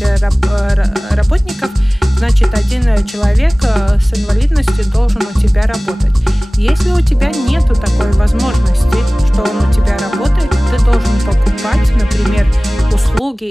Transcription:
0.04 log drum bass A#1, shaker
0.16 kick, shaker
0.31 log drum bass C2, shaker
0.43 log drum bass A#1, cross-stick, open hi-hat, high conga, shaker
0.57 shaker
0.69 kick, low conga, shaker
0.84 high conga, shaker
0.96 cross-stick, open hi-hat, shaker
1.10 log drum bass C2, high conga, shaker
1.23 kick, shaker
1.37 shaker
1.49 open hi-hat, high conga, low conga, shaker
1.63 cross-stick, high conga, shaker
1.75 kick, low conga, shaker
1.90 shaker
2.02 log drum bass C2, cross-stick, open hi-hat, high conga, shaker
2.17 shaker
2.29 log drum bass G1, kick, shaker
2.43 cross-stick, shaker
2.55 log drum bass A#1, open hi-hat, high conga, shaker
2.70 shaker
2.82 kick, low conga, shaker
2.96 high conga, shaker
3.08 open hi-hat, shaker
3.23 log drum bass A#1, high conga, shaker
3.35 kick, shaker
3.50 shaker
3.61 log drum bass G#1, open hi-hat, high conga, low conga, shaker
3.76 cross-stick, high conga, shaker
3.88 log drum bass A#1, kick, low conga, shaker
4.03 shaker
4.15 open hi-hat, high conga, shaker
4.29 log drum bass G#1, shaker
4.41 kick, shaker
4.56 log drum bass A#1, shaker
4.67 log drum bass G#1, cross-stick, open hi-hat, high conga, shaker
4.82 shaker
4.94 kick, low conga, shaker
5.09 high conga, shaker
5.21 cross-stick, open hi-hat, shaker
5.35 log drum bass A#1, high conga, shaker
5.47 kick, shaker
5.62 shaker
5.74 open hi-hat, high conga, low conga, shaker
5.88 cross-stick, high conga, shaker
6.00 kick, low conga, shaker
6.15 log drum bass A#1, shaker
6.27 log drum bass G1, cross-stick, open hi-hat, high conga, shaker
6.42 shaker
6.54 kick, shaker
6.68 log drum bass G#1, cross-stick, shaker
6.80 log drum bass A#1, open hi-hat, high conga, shaker
6.95 log drum bass A#1, shaker
7.07 analog synth pad A#3 D4 F4 C5, kick, low conga, shaker
7.21 high conga, shaker
7.33 open hi-hat, shaker
7.47 log drum bass C2, high conga, shaker
7.60 kick, shaker
7.74 shaker
7.86 log drum bass A#1, open hi-hat, high conga, low conga, shaker
8.01 cross-stick, high conga, shaker
8.12 log drum bass C2, kick, low conga, shaker
8.28 shaker
8.39 open hi-hat, high conga, shaker
8.54 log drum bass A#1, shaker
8.66 kick, shaker
8.80 log drum bass C2, shaker
8.92 log drum bass A#1, cross-stick, open hi-hat, high conga, shaker
9.07 shaker
9.19 kick, low conga, shaker
9.34 high conga, shaker
9.45 cross-stick, open hi-hat, shaker
9.60 log drum bass C2, high conga, shaker
9.72 kick, shaker
9.87 shaker
9.99 open hi-hat, high conga, low conga, shaker
10.13 cross-stick, high conga, shaker
10.25 kick, low conga, shaker
10.40 shaker
10.51 log drum bass C2, cross-stick, open hi-hat, high conga, shaker
10.67 shaker
10.78 log drum bass G1, kick, shaker
10.93 cross-stick, shaker
11.05 log drum bass A#1, open hi-hat, high conga, shaker
11.20 shaker
11.31 analog synth pad D#4 G#4 C5, kick, low conga, shaker
11.46 high conga, shaker
11.58 open hi-hat, shaker
11.72 log drum bass A#1, high conga, shaker
11.85 kick, shaker
11.99 shaker
12.11 log drum bass G#1, open hi-hat, high conga, low conga, shaker
12.25 cross-stick, high conga, shaker
12.37 log drum bass A#1, kick, low conga, shaker
12.52 shaker
12.64 open hi-hat, high conga, shaker
12.79 log drum bass G#1, shaker
12.91 kick, shaker
13.05 log drum bass A#1, shaker

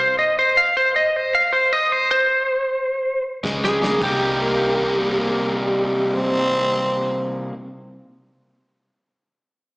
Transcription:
0.00 lead electric guitar C5
0.19 lead electric guitar D#5
0.39 lead electric guitar C5
0.57 lead electric guitar F5
0.77 lead electric guitar C5
0.96 lead electric guitar D#5
1.16 lead electric guitar C5
1.35 lead electric guitar F5
1.53 lead electric guitar C5
1.73 lead electric guitar D#5
1.92 lead electric guitar C5
2.11 lead electric guitar C5
3.44 fingered electric bass C#2, overdriven electric guitar C#3 G#3, kick, snare
3.64 lead electric guitar G#4, snare
3.81 overdriven electric guitar C#3 A#3, snare
4.00 fingered electric bass C2, overdriven electric guitar C3 G3 A#3, lead electric guitar G4, kick, crash
4.04 overdriven electric guitar D#4
4.41 tenor saxophone A#3
4.99 tenor saxophone G3
5.18 tenor saxophone A#3
5.56 tenor saxophone G3
6.15 tenor saxophone C4

